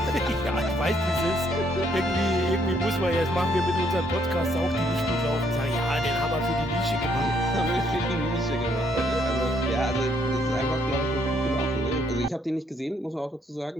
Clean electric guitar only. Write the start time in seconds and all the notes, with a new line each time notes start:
Already playing: D3 A3 D4 F4
0.19 D3 A3 D4 F4
0.84 A3 D4 F4
1.16 F2 C3 F3 A3 C4 F4
1.82 F3 A3 C4 F4
2.14 C3 F3 A3 C4 F4
2.80 F3 A3 C4 F4
3.12 F2 C3 F3 A3 C4 F4
3.77 F3 A3 C4 F4
4.09 C3 F3 A3 C4 F4
4.74 F3 A3 C4 F4
5.07 A#2 D3 A#3 D4 F4
5.71 D3 A#3 D4 F4
6.04 D3 A#3 D4 F4
6.68 A#3 D4 F4
7.01 A#2 D3 A#3 D4 F4
7.67 D3 A#3 D4 F4
7.99 D3 A#3 D4 F4
8.64 A#3 D4 F4
8.97 C3 G3 C4 D4 G4
9.62 G3 C4 D4 G4
9.94 C3 G3 C4 D4 G4
10.60 C4 D4 G4
10.92 C3 G3 C4 D4 G4
11.58 G3 C4 D4 G4
11.91 C3 G3 C4 D4 G4